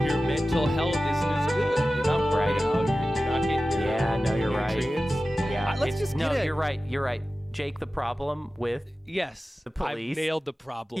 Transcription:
Already playing: steel-string acoustic guitar E2 E3 B3, alto saxophone G4
0.09 fingered electric bass B1, steel-string acoustic guitar G3, clean electric guitar A4, low agogo, maracas
0.24 clean electric guitar G4
0.37 fingered electric bass A1, steel-string acoustic guitar B3, maracas
0.52 clean electric guitar B4, high conga, low agogo
0.66 fingered electric bass G1, clean electric guitar A4, low conga
0.80 clean electric guitar G4
0.92 fingered electric bass G1, steel-string acoustic guitar G2 G4, alto saxophone D4, clean electric guitar G4, low agogo, maracas
1.20 steel-string acoustic guitar D3, clean electric guitar B4, high conga, maracas
1.35 clean electric guitar A4, low agogo
1.48 steel-string acoustic guitar B3, clean electric guitar G4, alto saxophone B4, maracas
1.76 fingered electric bass D2, steel-string acoustic guitar D4, clean electric guitar A4, low conga, low agogo, maracas
1.90 clean electric guitar B4
2.04 fingered electric bass F#1, steel-string acoustic guitar F#2 D4, alto saxophone A4, clean electric guitar C5, high conga, low conga, maracas
2.18 clean electric guitar D5, high conga
2.31 steel-string acoustic guitar D3, low agogo, maracas
2.46 alto saxophone B4, clean electric guitar B4, high conga
2.59 steel-string acoustic guitar A3, alto saxophone A4, clean electric guitar A4, maracas
2.74 fingered electric bass A1, high conga, low agogo
2.87 steel-string acoustic guitar D4, alto saxophone G4, low conga, maracas
3.03 clean electric guitar A4
3.14 fingered electric bass E1, steel-string acoustic guitar E2 E3 G3 B3, clean electric guitar G4, low agogo, maracas
3.31 clean electric guitar A4
3.42 steel-string acoustic guitar E3, clean electric guitar G4, high conga, maracas
3.58 low agogo
3.71 steel-string acoustic guitar G3, clean electric guitar G4, maracas
3.86 clean electric guitar A4
3.99 fingered electric bass B1, steel-string acoustic guitar B3, clean electric guitar B4, low conga, low agogo, maracas
4.26 steel-string acoustic guitar G3, clean electric guitar G4, high conga, low conga, maracas
4.41 clean electric guitar A4, high conga
4.54 steel-string acoustic guitar B3, clean electric guitar G4, low agogo
4.69 clean electric guitar B4, high conga
4.81 steel-string acoustic guitar B3, maracas
4.97 fingered electric bass F#1, clean electric guitar B4, high conga, low agogo
5.10 steel-string acoustic guitar G4, clean electric guitar A4, low conga, maracas
5.25 clean electric guitar G4
5.38 fingered electric bass G1, steel-string acoustic guitar G2, clean electric guitar G4, high conga, low agogo, maracas
5.43 steel-string acoustic guitar D3, clean electric guitar B4 D5
5.48 steel-string acoustic guitar B3, clean electric guitar G5
5.54 steel-string acoustic guitar D4
5.58 steel-string acoustic guitar G4

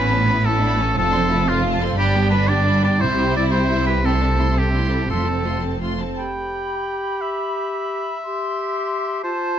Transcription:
Already playing: double bass section A1, cello section A2, viola section B3 E4, violin section C#4 B5, oboe B4
0.11 violin section B3 A5, viola section B3 C#4
0.29 viola section B3 E4, violin section C#4 B5
0.45 viola section B3 C#4, violin section E4 A5, oboe A4
0.61 viola section B3 E4, violin section D4 B5
0.79 viola section B3 C#4, violin section C#4 A5
0.96 double bass section F1, cello section F2, viola section A3 F4, violin section C4 A5, oboe A4
1.12 viola section C4 A4, violin section D4 C6
1.29 viola section A3 F4, violin section E4 A5
1.47 viola section C4 A4, violin section F4 C6, oboe F4
1.65 viola section A3 F4, violin section A5
1.81 viola section C4 A4, violin section C6
1.97 double bass section G1, cello section G2, viola section G3 D4, violin section D4 B5, oboe G4
2.15 viola section B3 G4, violin section G5
2.31 viola section G3 D4, oboe B4, violin section B5
2.48 viola section B3 G4, oboe D5, violin section G5
2.66 viola section G3 D4, violin section B5
2.84 viola section B3 G4, oboe D5, violin section G5
3.00 double bass section C2, cello section C3, viola section G3 E4, violin section E4 E5, oboe C5
3.17 viola section C4 G4, violin section G5
3.34 viola section G3 E4, oboe D5, violin section E5
3.51 viola section C4 G4, oboe C5, violin section G5
3.69 viola section G3 E4, violin section E5
3.85 viola section C4 G4, oboe B4, violin section G5
4.02 viola section A3 E4, violin section C4 C6, oboe A4
4.19 viola section C4 A4, violin section D4 A5
4.37 viola section A3 E4, violin section E4 C6
4.54 viola section C4 A4, violin section C4 A5, oboe G4
4.72 viola section A3 E4, violin section D4 C6
4.90 viola section C4 A4, violin section E4 A5
5.08 double bass section F1, cello section F2, viola section A3 F4, violin section C4 C6, oboe A4
5.27 viola section C4 A4, violin section A5
5.45 viola section A3 F4, violin section C6
5.61 viola section C4 A4, violin section A5
5.81 viola section A3 F4, violin section C6
5.99 viola section C4 A4, violin section A5
6.16 clarinet G4, oboe G5, flute section B5
7.21 oboe E5
8.23 clarinet G4, flute section C6
9.23 clarinet F4, oboe C5, flute section A5

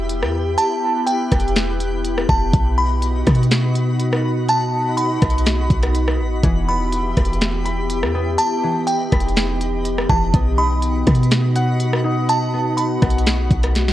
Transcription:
Already playing: 808-style bass E1, harp B3, ambient pad B3 E4 G4, synth texture G4 E5 B5
0.09 closed hi-hat
0.22 808-style bass E2, cross-stick
0.58 synth bell A5, synth texture F#6, closed hi-hat
1.06 synth bell G5, closed hi-hat
1.32 808-style bass E1, kick, cross-stick, closed hi-hat
1.40 closed hi-hat
1.48 closed hi-hat
1.56 snare, closed hi-hat
1.80 closed hi-hat
2.04 closed hi-hat
2.18 cross-stick
2.29 808-style bass E1, synth bell A5, kick
2.53 808-style bass B1, ambient pad D#4 F#4, synth texture F#4 D#5, kick, closed hi-hat
2.78 synth bell B5
3.02 closed hi-hat
3.27 808-style bass B2, kick, cross-stick, closed hi-hat
3.35 closed hi-hat
3.43 closed hi-hat
3.51 snare, closed hi-hat
3.75 closed hi-hat
4.00 closed hi-hat
4.13 cross-stick
4.48 synth bell A5, closed hi-hat
4.97 synth bell B5, closed hi-hat
5.22 808-style bass B1, kick, cross-stick, closed hi-hat
5.30 closed hi-hat
5.38 closed hi-hat
5.46 snare, closed hi-hat
5.70 808-style bass B1, kick, closed hi-hat
5.83 cross-stick, closed hi-hat
5.95 closed hi-hat
6.08 cross-stick
6.19 808-style bass A1
6.44 808-style bass E1, harp E3, ambient pad B3 E4 G4, synth texture G4 E5, kick, closed hi-hat
6.69 harp B3, synth bell B5
6.92 closed hi-hat
7.17 808-style bass E1, kick, cross-stick, closed hi-hat
7.25 closed hi-hat
7.33 closed hi-hat
7.41 snare, closed hi-hat
7.65 harp B5, closed hi-hat
7.90 closed hi-hat
8.02 808-style bass E2, cross-stick
8.14 harp B3
8.38 ambient pad D#4, synth texture D#5, synth bell A5, closed hi-hat
8.63 harp E3
8.87 synth bell G5, closed hi-hat
9.12 808-style bass E1, harp B5, kick, cross-stick, closed hi-hat
9.20 closed hi-hat
9.28 closed hi-hat
9.36 snare, closed hi-hat
9.61 closed hi-hat
9.85 closed hi-hat
9.98 cross-stick
10.09 808-style bass E1, harp E3, synth bell A5, kick
10.34 808-style bass B1, harp B3, ambient pad D#4 F#4, synth texture F#4 B5, kick, closed hi-hat
10.58 harp D#4, synth bell B5
10.82 closed hi-hat
11.07 808-style bass B2, kick, cross-stick, closed hi-hat
11.15 closed hi-hat
11.23 closed hi-hat
11.31 snare, closed hi-hat
11.56 harp F#5, closed hi-hat
11.80 closed hi-hat
11.93 cross-stick
12.04 harp D#4
12.29 synth bell A5, closed hi-hat
12.54 harp B3
12.77 synth bell B5, closed hi-hat
13.02 808-style bass B1, harp F#5, kick, cross-stick, closed hi-hat
13.10 closed hi-hat
13.18 closed hi-hat
13.27 snare, closed hi-hat
13.51 808-style bass B1, kick, closed hi-hat
13.63 cross-stick, closed hi-hat
13.75 snare, closed hi-hat
13.88 snare

